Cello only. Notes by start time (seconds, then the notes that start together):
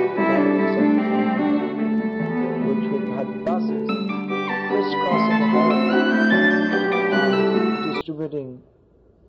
0.17 E4
0.37 D4
0.58 E4
0.78 D4
0.98 C4
1.38 D4
1.59 A3
1.79 A3
1.99 G3
2.19 A3
2.29 B3
2.51 A3
2.61 G3
4.30 G4
4.70 B4
5.11 A4
5.51 F#4
5.90 E4
6.30 D4
6.71 G4
7.53 F#4
7.94 B4